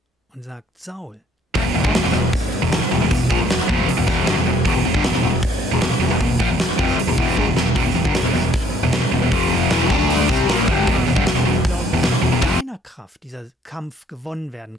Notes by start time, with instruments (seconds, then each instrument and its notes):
1.55 picked electric bass E1, overdriven electric guitar E2 B2, kick, open hi-hat
1.65 picked electric bass E1, overdriven electric guitar E2 B2
1.74 picked electric bass E1, overdriven electric guitar E2 B2
1.83 picked electric bass G1, overdriven electric guitar G2 D3, kick
1.94 picked electric bass E1, overdriven electric guitar E2 B2, snare, open hi-hat
2.03 picked electric bass E1, overdriven electric guitar E2 B2, snare
2.12 picked electric bass E1, overdriven electric guitar E2 B2
2.33 kick, open hi-hat
2.62 picked electric bass E1, overdriven electric guitar E2 B2
2.72 picked electric bass E1, overdriven electric guitar E2 B2, snare, open hi-hat
2.81 muted overdriven electric guitar stroke, muted picked electric bass stroke, muted distorted electric guitar stroke
2.91 picked electric bass E1, overdriven electric guitar E2 B2
3.01 picked electric bass E1, overdriven electric guitar E2 B2
3.11 picked electric bass E1, overdriven electric guitar E2 B2, kick, open hi-hat
3.31 picked electric bass A#1, overdriven electric guitar A#2 F3, kick
3.41 picked electric bass E1, overdriven electric guitar E2 B2
3.50 snare, open hi-hat
3.60 snare
3.69 picked electric bass F1, overdriven electric guitar F2 C3 F3, kick
3.88 muted distorted electric guitar stroke, muted overdriven electric guitar stroke, muted picked electric bass stroke, open hi-hat
3.98 picked electric bass E1, overdriven electric guitar E2 B2
4.07 picked electric bass E1, overdriven electric guitar E2 B2 E3, kick
4.27 picked electric bass G1, overdriven electric guitar G2 D3, snare, open hi-hat
4.37 picked electric bass E1, overdriven electric guitar E2 B2
4.47 picked electric bass E1, overdriven electric guitar E2 B2
4.65 picked electric bass E1, overdriven electric guitar E2 B2, kick, open hi-hat
4.75 picked electric bass E1, overdriven electric guitar E2 B2
4.85 picked electric bass E1, overdriven electric guitar E2 B2
4.94 picked electric bass G1, overdriven electric guitar G2 D3, kick
5.04 picked electric bass E1, overdriven electric guitar E2 B2, snare, open hi-hat
5.13 picked electric bass E1, overdriven electric guitar E2 B2, snare
5.23 picked electric bass E1, overdriven electric guitar E2 B2
5.43 kick, open hi-hat
5.72 picked electric bass E1, overdriven electric guitar E2 B2
5.81 picked electric bass E1, overdriven electric guitar E2 B2, snare, open hi-hat
5.91 muted distorted electric guitar stroke, muted picked electric bass stroke, muted overdriven electric guitar stroke
5.99 picked electric bass E1, overdriven electric guitar E2 B2
6.09 picked electric bass E1, overdriven electric guitar E2 B2
6.20 picked electric bass E1, overdriven electric guitar E2 B2, kick, open hi-hat
6.40 picked electric bass A#1, overdriven electric guitar A#2 F3, kick
6.48 picked electric bass E1, overdriven electric guitar E2 B2
6.60 snare, open hi-hat
6.70 snare
6.78 picked electric bass F1, overdriven electric guitar F2 C3 F3, kick
6.97 muted picked electric bass stroke, muted overdriven electric guitar stroke, muted distorted electric guitar stroke, open hi-hat
7.07 picked electric bass E1, overdriven electric guitar E2 B2
7.18 picked electric bass E1, overdriven electric guitar E2 B2 E3, kick
7.37 picked electric bass G1, overdriven electric guitar G2 D3, kick
7.46 picked electric bass E1, overdriven electric guitar E2 B2
7.55 picked electric bass E1, overdriven electric guitar E2 B2, snare
7.75 picked electric bass E1, overdriven electric guitar E2 B2, kick, open hi-hat
7.85 picked electric bass E1, overdriven electric guitar E2 B2
7.94 picked electric bass E1, overdriven electric guitar E2 B2
8.05 picked electric bass G1, overdriven electric guitar G2 D3, kick
8.14 picked electric bass E1, overdriven electric guitar E2 B2, snare, open hi-hat
8.24 picked electric bass E1, overdriven electric guitar E2 B2
8.33 picked electric bass E1, overdriven electric guitar E2 B2
8.54 kick, open hi-hat
8.83 picked electric bass E1, overdriven electric guitar E2 B2
8.93 picked electric bass E1, overdriven electric guitar E2 B2, snare, open hi-hat
9.02 muted distorted electric guitar stroke, muted overdriven electric guitar stroke, muted picked electric bass stroke
9.12 picked electric bass E1, overdriven electric guitar E2 B2
9.22 picked electric bass E1, overdriven electric guitar E2 B2
9.32 picked electric bass F1, overdriven electric guitar F2 C3 F3, kick, open hi-hat
9.70 picked electric bass E1, overdriven electric guitar E2 B2 E3, snare, open hi-hat
9.90 picked electric bass D2, overdriven electric guitar D3 A3 D4, kick
10.10 open hi-hat
10.29 picked electric bass C2, overdriven electric guitar C3 G3 C4, kick
10.47 picked electric bass A#1, overdriven electric guitar A#2 F3 A#3, snare, open hi-hat
10.68 overdriven electric guitar G2 D3 G3, kick
10.87 picked electric bass E1, overdriven electric guitar E2 B2, kick, open hi-hat
10.95 picked electric bass E1, overdriven electric guitar E2 B2
11.05 picked electric bass E1, overdriven electric guitar E2 B2
11.16 picked electric bass G1, overdriven electric guitar G2 D3, kick
11.24 picked electric bass E1, overdriven electric guitar E2 B2, snare, open hi-hat
11.35 picked electric bass E1, overdriven electric guitar E2 B2, snare
11.44 picked electric bass E1, overdriven electric guitar E2 B2
11.65 kick, open hi-hat
11.92 picked electric bass E1, overdriven electric guitar E2 B2
12.02 picked electric bass E1, overdriven electric guitar E2 B2, snare, open hi-hat
12.12 muted picked electric bass stroke, muted distorted electric guitar stroke, muted overdriven electric guitar stroke
12.22 picked electric bass E1, overdriven electric guitar E2 B2
12.32 picked electric bass E1, overdriven electric guitar E2 B2
12.41 picked electric bass F1, overdriven electric guitar F2 C3 F3, kick, open hi-hat